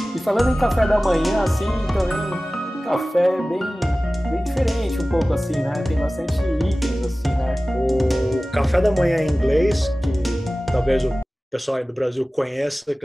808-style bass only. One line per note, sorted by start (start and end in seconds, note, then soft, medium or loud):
0.39 0.70 D#1 loud
0.71 1.43 D#1 loud
1.46 1.67 D#2 loud
1.68 1.88 F#1 loud
1.89 2.10 D#1 loud
3.82 4.54 A#1 loud
4.57 5.09 A#1 loud
5.11 5.21 A#1 loud
5.21 5.83 A#2 loud
5.86 6.06 A#1 loud
6.29 6.59 A#1 loud
6.61 7.22 A#1 loud
7.25 7.97 A#1 loud
8.00 8.23 A#1 loud
8.21 8.32 A#2 medium
8.54 8.64 C#2 loud
8.64 9.05 A#1 loud
9.28 9.70 A#1 loud
9.71 10.02 A#1 loud
10.04 10.37 A#1 loud
10.36 10.46 A#2 medium
10.68 11.23 F1 loud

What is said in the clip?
E falando em café da manhã, assim, também café é bem, bem diferente um pouco assim, né? Tem bastante itens assim, né? O café da manhã em inglês, que talvez o pessoal aí do Brasil conheça, que